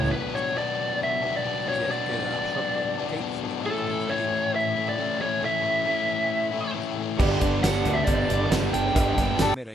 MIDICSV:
0, 0, Header, 1, 9, 480
1, 0, Start_track
1, 0, Key_signature, 2, "minor"
1, 0, Tempo, 441501
1, 123, Time_signature, 4, 2, 24, 8
1, 10375, End_track
2, 0, Start_track
2, 0, Title_t, "Lead electric guitar"
2, 0, Program_c, 0, 29
2, 125, Note_on_c, 0, 71, 86
2, 373, Note_off_c, 0, 71, 0
2, 376, Note_on_c, 0, 73, 82
2, 619, Note_off_c, 0, 73, 0
2, 626, Note_on_c, 0, 74, 109
2, 1065, Note_off_c, 0, 74, 0
2, 1127, Note_on_c, 0, 76, 108
2, 1445, Note_off_c, 0, 76, 0
2, 1485, Note_on_c, 0, 74, 104
2, 1828, Note_off_c, 0, 74, 0
2, 1832, Note_on_c, 0, 73, 95
2, 2069, Note_off_c, 0, 73, 0
2, 2078, Note_on_c, 0, 74, 83
2, 3466, Note_off_c, 0, 74, 0
2, 3979, Note_on_c, 0, 69, 89
2, 4455, Note_on_c, 0, 73, 116
2, 4473, Note_off_c, 0, 69, 0
2, 4903, Note_off_c, 0, 73, 0
2, 4953, Note_on_c, 0, 76, 116
2, 5311, Note_off_c, 0, 76, 0
2, 5316, Note_on_c, 0, 74, 95
2, 5665, Note_off_c, 0, 74, 0
2, 5669, Note_on_c, 0, 73, 111
2, 5887, Note_off_c, 0, 73, 0
2, 5928, Note_on_c, 0, 76, 103
2, 7308, Note_off_c, 0, 76, 0
2, 8298, Note_on_c, 0, 78, 117
2, 8628, Note_on_c, 0, 76, 82
2, 8630, Note_off_c, 0, 78, 0
2, 8744, Note_off_c, 0, 76, 0
2, 8744, Note_on_c, 0, 74, 76
2, 9236, Note_off_c, 0, 74, 0
2, 9499, Note_on_c, 0, 79, 104
2, 10375, Note_off_c, 0, 79, 0
2, 10375, End_track
3, 0, Start_track
3, 0, Title_t, "Lead electric guitar"
3, 0, Program_c, 1, 29
3, 10241, Note_on_c, 1, 69, 86
3, 10375, Note_off_c, 1, 69, 0
3, 10375, End_track
4, 0, Start_track
4, 0, Title_t, "Reed electric piano"
4, 0, Program_c, 2, 4
4, 7816, Note_on_c, 2, 67, 87
4, 7818, Note_on_c, 2, 62, 104
4, 7830, Note_on_c, 2, 71, 84
4, 7837, Note_on_c, 2, 74, 107
4, 8199, Note_off_c, 2, 67, 0
4, 8200, Note_off_c, 2, 62, 0
4, 8206, Note_off_c, 2, 71, 0
4, 8209, Note_off_c, 2, 74, 0
4, 8295, Note_on_c, 2, 62, 68
4, 8305, Note_on_c, 2, 67, 71
4, 8309, Note_on_c, 2, 71, 73
4, 8322, Note_on_c, 2, 73, 77
4, 8677, Note_off_c, 2, 62, 0
4, 8682, Note_off_c, 2, 67, 0
4, 8684, Note_off_c, 2, 71, 0
4, 8691, Note_off_c, 2, 73, 0
4, 8769, Note_on_c, 2, 62, 69
4, 8781, Note_on_c, 2, 67, 68
4, 8785, Note_on_c, 2, 71, 74
4, 8788, Note_on_c, 2, 74, 76
4, 9153, Note_off_c, 2, 62, 0
4, 9159, Note_off_c, 2, 67, 0
4, 9161, Note_off_c, 2, 71, 0
4, 9163, Note_off_c, 2, 74, 0
4, 9244, Note_on_c, 2, 62, 78
4, 9255, Note_on_c, 2, 67, 64
4, 9255, Note_on_c, 2, 71, 66
4, 9266, Note_on_c, 2, 74, 76
4, 9629, Note_off_c, 2, 62, 0
4, 9635, Note_off_c, 2, 67, 0
4, 9635, Note_off_c, 2, 71, 0
4, 9640, Note_off_c, 2, 74, 0
4, 9735, Note_on_c, 2, 62, 76
4, 9738, Note_on_c, 2, 67, 70
4, 9753, Note_on_c, 2, 71, 80
4, 9760, Note_on_c, 2, 76, 93
4, 10113, Note_off_c, 2, 62, 0
4, 10115, Note_off_c, 2, 67, 0
4, 10122, Note_off_c, 2, 71, 0
4, 10126, Note_off_c, 2, 76, 0
4, 10217, Note_on_c, 2, 62, 92
4, 10225, Note_on_c, 2, 67, 91
4, 10227, Note_on_c, 2, 71, 80
4, 10238, Note_on_c, 2, 74, 99
4, 10375, Note_off_c, 2, 62, 0
4, 10375, Note_off_c, 2, 67, 0
4, 10375, Note_off_c, 2, 71, 0
4, 10375, Note_off_c, 2, 74, 0
4, 10375, End_track
5, 0, Start_track
5, 0, Title_t, "Overdriven electric guitar"
5, 0, Program_c, 3, 29
5, 0, Note_on_c, 3, 57, 108
5, 0, Note_on_c, 3, 61, 107
5, 0, Note_on_c, 3, 64, 109
5, 110, Note_off_c, 3, 57, 0
5, 114, Note_on_c, 3, 47, 83
5, 116, Note_off_c, 3, 61, 0
5, 120, Note_off_c, 3, 64, 0
5, 126, Note_on_c, 3, 54, 90
5, 135, Note_on_c, 3, 59, 93
5, 149, Note_on_c, 3, 62, 80
5, 356, Note_off_c, 3, 62, 0
5, 361, Note_on_c, 3, 62, 67
5, 371, Note_off_c, 3, 59, 0
5, 375, Note_on_c, 3, 59, 63
5, 382, Note_off_c, 3, 54, 0
5, 386, Note_on_c, 3, 54, 62
5, 594, Note_off_c, 3, 47, 0
5, 599, Note_on_c, 3, 47, 72
5, 609, Note_off_c, 3, 54, 0
5, 614, Note_off_c, 3, 59, 0
5, 614, Note_on_c, 3, 54, 83
5, 618, Note_on_c, 3, 59, 81
5, 621, Note_off_c, 3, 62, 0
5, 625, Note_on_c, 3, 62, 76
5, 1309, Note_off_c, 3, 62, 0
5, 1322, Note_on_c, 3, 62, 58
5, 1325, Note_off_c, 3, 59, 0
5, 1338, Note_on_c, 3, 59, 64
5, 1344, Note_off_c, 3, 54, 0
5, 1357, Note_on_c, 3, 54, 62
5, 1559, Note_off_c, 3, 47, 0
5, 1568, Note_off_c, 3, 54, 0
5, 1572, Note_on_c, 3, 47, 98
5, 1574, Note_off_c, 3, 59, 0
5, 1581, Note_on_c, 3, 54, 106
5, 1587, Note_off_c, 3, 62, 0
5, 1587, Note_on_c, 3, 59, 103
5, 1600, Note_on_c, 3, 62, 108
5, 1805, Note_off_c, 3, 62, 0
5, 1817, Note_off_c, 3, 59, 0
5, 1818, Note_on_c, 3, 62, 75
5, 1830, Note_on_c, 3, 59, 62
5, 1837, Note_off_c, 3, 54, 0
5, 1850, Note_on_c, 3, 54, 69
5, 2036, Note_off_c, 3, 47, 0
5, 2047, Note_off_c, 3, 54, 0
5, 2049, Note_on_c, 3, 47, 82
5, 2059, Note_off_c, 3, 59, 0
5, 2060, Note_on_c, 3, 54, 79
5, 2066, Note_off_c, 3, 62, 0
5, 2072, Note_on_c, 3, 59, 96
5, 2079, Note_on_c, 3, 62, 101
5, 2281, Note_off_c, 3, 62, 0
5, 2292, Note_off_c, 3, 59, 0
5, 2294, Note_on_c, 3, 62, 63
5, 2305, Note_on_c, 3, 59, 65
5, 2307, Note_off_c, 3, 54, 0
5, 2320, Note_on_c, 3, 54, 55
5, 2499, Note_off_c, 3, 47, 0
5, 2512, Note_on_c, 3, 47, 75
5, 2514, Note_off_c, 3, 54, 0
5, 2524, Note_off_c, 3, 59, 0
5, 2527, Note_off_c, 3, 62, 0
5, 2527, Note_on_c, 3, 54, 67
5, 2537, Note_on_c, 3, 59, 82
5, 2540, Note_on_c, 3, 62, 85
5, 3225, Note_off_c, 3, 62, 0
5, 3238, Note_on_c, 3, 62, 77
5, 3241, Note_off_c, 3, 59, 0
5, 3254, Note_on_c, 3, 59, 63
5, 3259, Note_off_c, 3, 54, 0
5, 3272, Note_on_c, 3, 54, 59
5, 3471, Note_off_c, 3, 47, 0
5, 3484, Note_on_c, 3, 47, 98
5, 3486, Note_off_c, 3, 54, 0
5, 3489, Note_off_c, 3, 59, 0
5, 3499, Note_on_c, 3, 54, 104
5, 3500, Note_off_c, 3, 62, 0
5, 3502, Note_on_c, 3, 59, 118
5, 3513, Note_on_c, 3, 62, 114
5, 3711, Note_off_c, 3, 62, 0
5, 3722, Note_off_c, 3, 59, 0
5, 3724, Note_on_c, 3, 62, 71
5, 3735, Note_on_c, 3, 59, 68
5, 3738, Note_off_c, 3, 54, 0
5, 3751, Note_on_c, 3, 54, 64
5, 3956, Note_off_c, 3, 62, 0
5, 3957, Note_off_c, 3, 47, 0
5, 3962, Note_off_c, 3, 59, 0
5, 3969, Note_on_c, 3, 45, 90
5, 3970, Note_off_c, 3, 54, 0
5, 3975, Note_on_c, 3, 52, 87
5, 3982, Note_on_c, 3, 57, 87
5, 3993, Note_on_c, 3, 61, 99
5, 3998, Note_on_c, 3, 64, 97
5, 4207, Note_off_c, 3, 64, 0
5, 4211, Note_on_c, 3, 64, 64
5, 4215, Note_off_c, 3, 61, 0
5, 4220, Note_on_c, 3, 61, 70
5, 4235, Note_off_c, 3, 57, 0
5, 4240, Note_on_c, 3, 57, 57
5, 4430, Note_off_c, 3, 52, 0
5, 4434, Note_on_c, 3, 52, 73
5, 4441, Note_off_c, 3, 57, 0
5, 4445, Note_on_c, 3, 57, 85
5, 4453, Note_off_c, 3, 61, 0
5, 4457, Note_on_c, 3, 61, 78
5, 4459, Note_off_c, 3, 64, 0
5, 4463, Note_on_c, 3, 64, 82
5, 5157, Note_off_c, 3, 64, 0
5, 5169, Note_off_c, 3, 61, 0
5, 5170, Note_on_c, 3, 64, 74
5, 5182, Note_on_c, 3, 61, 66
5, 5185, Note_off_c, 3, 57, 0
5, 5198, Note_on_c, 3, 57, 60
5, 5390, Note_off_c, 3, 52, 0
5, 5400, Note_off_c, 3, 45, 0
5, 5402, Note_off_c, 3, 57, 0
5, 5403, Note_on_c, 3, 52, 92
5, 5404, Note_on_c, 3, 45, 109
5, 5410, Note_off_c, 3, 61, 0
5, 5412, Note_off_c, 3, 64, 0
5, 5415, Note_on_c, 3, 57, 111
5, 5423, Note_on_c, 3, 61, 114
5, 5425, Note_on_c, 3, 64, 115
5, 5634, Note_off_c, 3, 64, 0
5, 5647, Note_on_c, 3, 64, 73
5, 5651, Note_off_c, 3, 61, 0
5, 5663, Note_off_c, 3, 57, 0
5, 5664, Note_on_c, 3, 61, 73
5, 5676, Note_on_c, 3, 57, 60
5, 5869, Note_off_c, 3, 45, 0
5, 5880, Note_off_c, 3, 52, 0
5, 5882, Note_off_c, 3, 57, 0
5, 5882, Note_on_c, 3, 45, 84
5, 5891, Note_off_c, 3, 61, 0
5, 5893, Note_on_c, 3, 52, 84
5, 5895, Note_on_c, 3, 57, 88
5, 5899, Note_off_c, 3, 64, 0
5, 5904, Note_on_c, 3, 61, 93
5, 5912, Note_on_c, 3, 64, 108
5, 6105, Note_off_c, 3, 64, 0
5, 6118, Note_on_c, 3, 64, 65
5, 6126, Note_off_c, 3, 61, 0
5, 6140, Note_on_c, 3, 61, 54
5, 6143, Note_off_c, 3, 57, 0
5, 6156, Note_on_c, 3, 57, 54
5, 6359, Note_off_c, 3, 52, 0
5, 6370, Note_off_c, 3, 45, 0
5, 6372, Note_off_c, 3, 57, 0
5, 6372, Note_on_c, 3, 52, 68
5, 6384, Note_off_c, 3, 61, 0
5, 6385, Note_off_c, 3, 64, 0
5, 6385, Note_on_c, 3, 57, 81
5, 6397, Note_on_c, 3, 61, 82
5, 6398, Note_on_c, 3, 64, 75
5, 7068, Note_off_c, 3, 64, 0
5, 7078, Note_off_c, 3, 61, 0
5, 7081, Note_on_c, 3, 64, 67
5, 7091, Note_on_c, 3, 61, 61
5, 7096, Note_off_c, 3, 57, 0
5, 7109, Note_on_c, 3, 57, 66
5, 7322, Note_on_c, 3, 45, 100
5, 7323, Note_off_c, 3, 52, 0
5, 7331, Note_off_c, 3, 57, 0
5, 7336, Note_on_c, 3, 52, 96
5, 7341, Note_off_c, 3, 61, 0
5, 7343, Note_off_c, 3, 64, 0
5, 7344, Note_on_c, 3, 57, 92
5, 7354, Note_on_c, 3, 61, 109
5, 7356, Note_on_c, 3, 64, 113
5, 7558, Note_off_c, 3, 64, 0
5, 7571, Note_on_c, 3, 64, 72
5, 7583, Note_off_c, 3, 61, 0
5, 7585, Note_off_c, 3, 57, 0
5, 7596, Note_on_c, 3, 61, 73
5, 7598, Note_on_c, 3, 57, 64
5, 7794, Note_off_c, 3, 45, 0
5, 7799, Note_off_c, 3, 64, 0
5, 7801, Note_off_c, 3, 52, 0
5, 7801, Note_on_c, 3, 43, 84
5, 7811, Note_off_c, 3, 61, 0
5, 7811, Note_on_c, 3, 50, 92
5, 7813, Note_off_c, 3, 57, 0
5, 7822, Note_on_c, 3, 55, 95
5, 7831, Note_on_c, 3, 59, 88
5, 7832, Note_on_c, 3, 62, 103
5, 8051, Note_off_c, 3, 62, 0
5, 8056, Note_on_c, 3, 62, 71
5, 8068, Note_off_c, 3, 59, 0
5, 8072, Note_on_c, 3, 59, 62
5, 8084, Note_off_c, 3, 55, 0
5, 8089, Note_on_c, 3, 55, 57
5, 8280, Note_off_c, 3, 50, 0
5, 8293, Note_on_c, 3, 50, 80
5, 8299, Note_off_c, 3, 55, 0
5, 8303, Note_on_c, 3, 55, 73
5, 8312, Note_off_c, 3, 59, 0
5, 8316, Note_on_c, 3, 59, 77
5, 8318, Note_off_c, 3, 62, 0
5, 8322, Note_on_c, 3, 62, 83
5, 8990, Note_off_c, 3, 62, 0
5, 9004, Note_on_c, 3, 62, 81
5, 9013, Note_off_c, 3, 59, 0
5, 9026, Note_on_c, 3, 59, 60
5, 9028, Note_off_c, 3, 55, 0
5, 9041, Note_on_c, 3, 55, 57
5, 9250, Note_off_c, 3, 50, 0
5, 9252, Note_off_c, 3, 43, 0
5, 9256, Note_on_c, 3, 43, 99
5, 9261, Note_off_c, 3, 55, 0
5, 9266, Note_off_c, 3, 59, 0
5, 9267, Note_on_c, 3, 50, 106
5, 9273, Note_off_c, 3, 62, 0
5, 9274, Note_on_c, 3, 55, 112
5, 9279, Note_on_c, 3, 59, 117
5, 9286, Note_on_c, 3, 62, 118
5, 9471, Note_off_c, 3, 62, 0
5, 9484, Note_on_c, 3, 62, 73
5, 9486, Note_off_c, 3, 59, 0
5, 9499, Note_off_c, 3, 55, 0
5, 9499, Note_on_c, 3, 59, 61
5, 9512, Note_on_c, 3, 55, 69
5, 9704, Note_off_c, 3, 43, 0
5, 9715, Note_off_c, 3, 50, 0
5, 9717, Note_on_c, 3, 43, 81
5, 9728, Note_off_c, 3, 55, 0
5, 9728, Note_on_c, 3, 50, 92
5, 9734, Note_off_c, 3, 59, 0
5, 9735, Note_off_c, 3, 62, 0
5, 9741, Note_on_c, 3, 55, 94
5, 9747, Note_on_c, 3, 59, 89
5, 9748, Note_on_c, 3, 62, 107
5, 9934, Note_off_c, 3, 62, 0
5, 9947, Note_on_c, 3, 62, 71
5, 9956, Note_off_c, 3, 59, 0
5, 9969, Note_off_c, 3, 55, 0
5, 9970, Note_on_c, 3, 59, 65
5, 9982, Note_on_c, 3, 55, 55
5, 10169, Note_off_c, 3, 50, 0
5, 10182, Note_off_c, 3, 55, 0
5, 10182, Note_on_c, 3, 50, 77
5, 10192, Note_off_c, 3, 59, 0
5, 10195, Note_on_c, 3, 55, 86
5, 10199, Note_off_c, 3, 43, 0
5, 10205, Note_on_c, 3, 59, 85
5, 10207, Note_off_c, 3, 62, 0
5, 10220, Note_on_c, 3, 62, 76
5, 10375, Note_off_c, 3, 50, 0
5, 10375, Note_off_c, 3, 55, 0
5, 10375, Note_off_c, 3, 59, 0
5, 10375, Note_off_c, 3, 62, 0
5, 10375, End_track
6, 0, Start_track
6, 0, Title_t, "Overdriven electric guitar"
6, 0, Program_c, 4, 29
6, 0, Note_on_c, 4, 52, 87
6, 109, Note_off_c, 4, 52, 0
6, 8763, Note_on_c, 4, 43, 99
6, 8769, Note_on_c, 4, 50, 99
6, 8783, Note_on_c, 4, 55, 103
6, 8788, Note_on_c, 4, 59, 107
6, 8791, Note_on_c, 4, 62, 108
6, 8991, Note_off_c, 4, 62, 0
6, 9005, Note_off_c, 4, 59, 0
6, 9018, Note_off_c, 4, 55, 0
6, 9218, Note_off_c, 4, 50, 0
6, 9246, Note_off_c, 4, 43, 0
6, 10375, End_track
7, 0, Start_track
7, 0, Title_t, "Overdriven electric guitar"
7, 0, Program_c, 5, 29
7, 8510, Note_on_c, 5, 55, 84
7, 8526, Note_on_c, 5, 50, 70
7, 8544, Note_on_c, 5, 43, 76
7, 9224, Note_off_c, 5, 55, 0
7, 9232, Note_off_c, 5, 50, 0
7, 9234, Note_off_c, 5, 43, 0
7, 10375, End_track
8, 0, Start_track
8, 0, Title_t, "Fingered electric bass"
8, 0, Program_c, 6, 33
8, 7821, Note_on_c, 6, 31, 94
8, 8001, Note_off_c, 6, 31, 0
8, 8065, Note_on_c, 6, 31, 81
8, 8243, Note_off_c, 6, 31, 0
8, 8302, Note_on_c, 6, 31, 100
8, 8481, Note_off_c, 6, 31, 0
8, 8539, Note_on_c, 6, 38, 95
8, 8719, Note_off_c, 6, 38, 0
8, 8780, Note_on_c, 6, 31, 92
8, 8959, Note_off_c, 6, 31, 0
8, 9021, Note_on_c, 6, 31, 87
8, 9199, Note_off_c, 6, 31, 0
8, 9260, Note_on_c, 6, 31, 93
8, 9438, Note_off_c, 6, 31, 0
8, 9502, Note_on_c, 6, 31, 74
8, 9679, Note_off_c, 6, 31, 0
8, 9746, Note_on_c, 6, 31, 90
8, 9920, Note_off_c, 6, 31, 0
8, 9979, Note_on_c, 6, 31, 77
8, 10156, Note_off_c, 6, 31, 0
8, 10217, Note_on_c, 6, 31, 94
8, 10375, Note_off_c, 6, 31, 0
8, 10375, End_track
9, 0, Start_track
9, 0, Title_t, "Drums"
9, 7818, Note_on_c, 9, 56, 94
9, 7824, Note_on_c, 9, 36, 113
9, 7830, Note_on_c, 9, 49, 105
9, 7926, Note_off_c, 9, 56, 0
9, 7933, Note_off_c, 9, 36, 0
9, 7939, Note_off_c, 9, 49, 0
9, 8059, Note_on_c, 9, 42, 59
9, 8063, Note_on_c, 9, 36, 77
9, 8168, Note_off_c, 9, 42, 0
9, 8172, Note_off_c, 9, 36, 0
9, 8305, Note_on_c, 9, 38, 109
9, 8305, Note_on_c, 9, 42, 99
9, 8305, Note_on_c, 9, 54, 112
9, 8413, Note_off_c, 9, 38, 0
9, 8413, Note_off_c, 9, 42, 0
9, 8413, Note_off_c, 9, 54, 0
9, 8532, Note_on_c, 9, 56, 76
9, 8538, Note_on_c, 9, 42, 73
9, 8641, Note_off_c, 9, 56, 0
9, 8647, Note_off_c, 9, 42, 0
9, 8769, Note_on_c, 9, 56, 104
9, 8774, Note_on_c, 9, 42, 98
9, 8781, Note_on_c, 9, 36, 86
9, 8878, Note_off_c, 9, 56, 0
9, 8883, Note_off_c, 9, 42, 0
9, 8890, Note_off_c, 9, 36, 0
9, 9017, Note_on_c, 9, 56, 81
9, 9024, Note_on_c, 9, 42, 71
9, 9125, Note_off_c, 9, 56, 0
9, 9133, Note_off_c, 9, 42, 0
9, 9250, Note_on_c, 9, 56, 80
9, 9262, Note_on_c, 9, 38, 111
9, 9262, Note_on_c, 9, 42, 103
9, 9262, Note_on_c, 9, 54, 124
9, 9359, Note_off_c, 9, 56, 0
9, 9370, Note_off_c, 9, 38, 0
9, 9370, Note_off_c, 9, 42, 0
9, 9370, Note_off_c, 9, 54, 0
9, 9499, Note_on_c, 9, 56, 74
9, 9502, Note_on_c, 9, 42, 82
9, 9608, Note_off_c, 9, 56, 0
9, 9611, Note_off_c, 9, 42, 0
9, 9740, Note_on_c, 9, 56, 109
9, 9741, Note_on_c, 9, 36, 110
9, 9742, Note_on_c, 9, 42, 112
9, 9849, Note_off_c, 9, 56, 0
9, 9850, Note_off_c, 9, 36, 0
9, 9850, Note_off_c, 9, 42, 0
9, 9980, Note_on_c, 9, 36, 70
9, 9980, Note_on_c, 9, 38, 33
9, 9980, Note_on_c, 9, 42, 74
9, 10089, Note_off_c, 9, 36, 0
9, 10089, Note_off_c, 9, 38, 0
9, 10089, Note_off_c, 9, 42, 0
9, 10209, Note_on_c, 9, 38, 118
9, 10209, Note_on_c, 9, 42, 107
9, 10209, Note_on_c, 9, 54, 108
9, 10318, Note_off_c, 9, 38, 0
9, 10318, Note_off_c, 9, 42, 0
9, 10318, Note_off_c, 9, 54, 0
9, 10375, End_track
0, 0, End_of_file